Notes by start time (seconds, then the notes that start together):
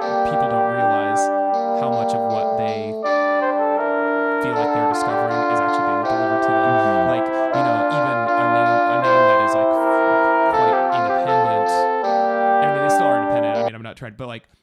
0.01 G3 A#3 G4, tambourine
0.77 D4
1.53 A#3, tambourine
1.92 tambourine
2.29 A3, tambourine
2.68 tambourine
3.04 G3 D4 D5, tambourine
3.41 C5
3.59 A4
3.78 E3 D4 A#4
4.53 D3 D4 A4, tambourine
4.62 A#4
4.68 A4
4.92 F4, tambourine
5.10 G4
5.29 D4 F4, tambourine
5.68 tambourine
6.04 C3 E4 G4, tambourine
7.16 E4
7.53 A#2 D4 F4, tambourine
7.91 tambourine
8.27 D4 F4, tambourine
8.66 tambourine
9.03 C3 E4 C5, tambourine
9.77 A#4
10.52 F3 C4 A4, tambourine
10.73 G4
10.90 F4, tambourine
11.09 G4
11.27 C4 A4, tambourine
11.46 A4
11.66 tambourine
12.02 G3 A#3 G4, tambourine
12.78 D4
13.54 A#3, tambourine